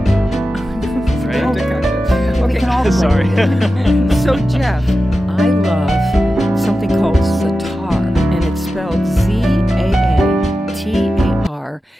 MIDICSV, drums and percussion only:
0, 0, Header, 1, 2, 480
1, 0, Start_track
1, 0, Key_signature, 2, "major"
1, 0, Tempo, 505902
1, 59, Time_signature, 4, 2, 24, 8
1, 10881, End_track
2, 0, Start_track
2, 0, Title_t, "Drums"
2, 53, Note_on_c, 9, 37, 59
2, 53, Note_on_c, 9, 38, 23
2, 57, Note_on_c, 9, 36, 56
2, 148, Note_off_c, 9, 37, 0
2, 148, Note_off_c, 9, 38, 0
2, 152, Note_off_c, 9, 36, 0
2, 296, Note_on_c, 9, 38, 23
2, 391, Note_off_c, 9, 38, 0
2, 534, Note_on_c, 9, 38, 23
2, 629, Note_off_c, 9, 38, 0
2, 775, Note_on_c, 9, 38, 24
2, 776, Note_on_c, 9, 36, 24
2, 870, Note_off_c, 9, 38, 0
2, 871, Note_off_c, 9, 36, 0
2, 1013, Note_on_c, 9, 37, 56
2, 1013, Note_on_c, 9, 38, 20
2, 1018, Note_on_c, 9, 36, 59
2, 1108, Note_off_c, 9, 37, 0
2, 1108, Note_off_c, 9, 38, 0
2, 1112, Note_off_c, 9, 36, 0
2, 1255, Note_on_c, 9, 38, 23
2, 1350, Note_off_c, 9, 38, 0
2, 1496, Note_on_c, 9, 38, 25
2, 1590, Note_off_c, 9, 38, 0
2, 1730, Note_on_c, 9, 37, 55
2, 1730, Note_on_c, 9, 38, 24
2, 1737, Note_on_c, 9, 36, 23
2, 1825, Note_off_c, 9, 37, 0
2, 1825, Note_off_c, 9, 38, 0
2, 1832, Note_off_c, 9, 36, 0
2, 1968, Note_on_c, 9, 38, 21
2, 1976, Note_on_c, 9, 36, 60
2, 2063, Note_off_c, 9, 38, 0
2, 2071, Note_off_c, 9, 36, 0
2, 2214, Note_on_c, 9, 38, 22
2, 2309, Note_off_c, 9, 38, 0
2, 2453, Note_on_c, 9, 37, 59
2, 2453, Note_on_c, 9, 38, 22
2, 2548, Note_off_c, 9, 37, 0
2, 2548, Note_off_c, 9, 38, 0
2, 2694, Note_on_c, 9, 38, 24
2, 2698, Note_on_c, 9, 36, 24
2, 2789, Note_off_c, 9, 38, 0
2, 2793, Note_off_c, 9, 36, 0
2, 2938, Note_on_c, 9, 38, 23
2, 2940, Note_on_c, 9, 36, 54
2, 3033, Note_off_c, 9, 38, 0
2, 3035, Note_off_c, 9, 36, 0
2, 3182, Note_on_c, 9, 38, 22
2, 3277, Note_off_c, 9, 38, 0
2, 3420, Note_on_c, 9, 37, 55
2, 3420, Note_on_c, 9, 38, 23
2, 3515, Note_off_c, 9, 37, 0
2, 3515, Note_off_c, 9, 38, 0
2, 3660, Note_on_c, 9, 36, 25
2, 3661, Note_on_c, 9, 38, 24
2, 3755, Note_off_c, 9, 36, 0
2, 3756, Note_off_c, 9, 38, 0
2, 3897, Note_on_c, 9, 37, 57
2, 3897, Note_on_c, 9, 38, 23
2, 3900, Note_on_c, 9, 36, 62
2, 3991, Note_off_c, 9, 37, 0
2, 3991, Note_off_c, 9, 38, 0
2, 3995, Note_off_c, 9, 36, 0
2, 4139, Note_on_c, 9, 38, 22
2, 4234, Note_off_c, 9, 38, 0
2, 4379, Note_on_c, 9, 38, 24
2, 4474, Note_off_c, 9, 38, 0
2, 4620, Note_on_c, 9, 38, 22
2, 4621, Note_on_c, 9, 36, 26
2, 4715, Note_off_c, 9, 38, 0
2, 4716, Note_off_c, 9, 36, 0
2, 4861, Note_on_c, 9, 36, 51
2, 4861, Note_on_c, 9, 37, 56
2, 4861, Note_on_c, 9, 38, 21
2, 4956, Note_off_c, 9, 36, 0
2, 4956, Note_off_c, 9, 37, 0
2, 4956, Note_off_c, 9, 38, 0
2, 5105, Note_on_c, 9, 38, 23
2, 5199, Note_off_c, 9, 38, 0
2, 5347, Note_on_c, 9, 38, 22
2, 5442, Note_off_c, 9, 38, 0
2, 5578, Note_on_c, 9, 37, 57
2, 5578, Note_on_c, 9, 38, 26
2, 5579, Note_on_c, 9, 36, 23
2, 5673, Note_off_c, 9, 37, 0
2, 5673, Note_off_c, 9, 38, 0
2, 5674, Note_off_c, 9, 36, 0
2, 5818, Note_on_c, 9, 38, 22
2, 5819, Note_on_c, 9, 36, 56
2, 5913, Note_off_c, 9, 38, 0
2, 5914, Note_off_c, 9, 36, 0
2, 6062, Note_on_c, 9, 38, 22
2, 6156, Note_off_c, 9, 38, 0
2, 6297, Note_on_c, 9, 37, 57
2, 6297, Note_on_c, 9, 38, 24
2, 6392, Note_off_c, 9, 37, 0
2, 6392, Note_off_c, 9, 38, 0
2, 6536, Note_on_c, 9, 36, 24
2, 6536, Note_on_c, 9, 38, 23
2, 6631, Note_off_c, 9, 36, 0
2, 6631, Note_off_c, 9, 38, 0
2, 6776, Note_on_c, 9, 36, 56
2, 6776, Note_on_c, 9, 38, 22
2, 6871, Note_off_c, 9, 36, 0
2, 6871, Note_off_c, 9, 38, 0
2, 7017, Note_on_c, 9, 38, 22
2, 7112, Note_off_c, 9, 38, 0
2, 7254, Note_on_c, 9, 37, 56
2, 7254, Note_on_c, 9, 38, 23
2, 7349, Note_off_c, 9, 37, 0
2, 7349, Note_off_c, 9, 38, 0
2, 7497, Note_on_c, 9, 36, 24
2, 7503, Note_on_c, 9, 38, 24
2, 7592, Note_off_c, 9, 36, 0
2, 7598, Note_off_c, 9, 38, 0
2, 7736, Note_on_c, 9, 36, 58
2, 7740, Note_on_c, 9, 37, 57
2, 7740, Note_on_c, 9, 38, 25
2, 7831, Note_off_c, 9, 36, 0
2, 7834, Note_off_c, 9, 37, 0
2, 7834, Note_off_c, 9, 38, 0
2, 7978, Note_on_c, 9, 38, 23
2, 8072, Note_off_c, 9, 38, 0
2, 8214, Note_on_c, 9, 38, 24
2, 8309, Note_off_c, 9, 38, 0
2, 8453, Note_on_c, 9, 38, 23
2, 8454, Note_on_c, 9, 36, 27
2, 8548, Note_off_c, 9, 36, 0
2, 8548, Note_off_c, 9, 38, 0
2, 8695, Note_on_c, 9, 36, 64
2, 8699, Note_on_c, 9, 37, 62
2, 8699, Note_on_c, 9, 38, 22
2, 8790, Note_off_c, 9, 36, 0
2, 8793, Note_off_c, 9, 37, 0
2, 8793, Note_off_c, 9, 38, 0
2, 8940, Note_on_c, 9, 38, 22
2, 9034, Note_off_c, 9, 38, 0
2, 9179, Note_on_c, 9, 38, 26
2, 9273, Note_off_c, 9, 38, 0
2, 9413, Note_on_c, 9, 36, 24
2, 9414, Note_on_c, 9, 37, 61
2, 9414, Note_on_c, 9, 38, 26
2, 9508, Note_off_c, 9, 36, 0
2, 9508, Note_off_c, 9, 37, 0
2, 9508, Note_off_c, 9, 38, 0
2, 9653, Note_on_c, 9, 36, 56
2, 9657, Note_on_c, 9, 38, 21
2, 9748, Note_off_c, 9, 36, 0
2, 9752, Note_off_c, 9, 38, 0
2, 9896, Note_on_c, 9, 38, 25
2, 9991, Note_off_c, 9, 38, 0
2, 10135, Note_on_c, 9, 37, 63
2, 10135, Note_on_c, 9, 38, 24
2, 10229, Note_off_c, 9, 37, 0
2, 10229, Note_off_c, 9, 38, 0
2, 10372, Note_on_c, 9, 36, 25
2, 10375, Note_on_c, 9, 38, 25
2, 10467, Note_off_c, 9, 36, 0
2, 10470, Note_off_c, 9, 38, 0
2, 10611, Note_on_c, 9, 36, 58
2, 10611, Note_on_c, 9, 38, 23
2, 10706, Note_off_c, 9, 36, 0
2, 10706, Note_off_c, 9, 38, 0
2, 10881, End_track
0, 0, End_of_file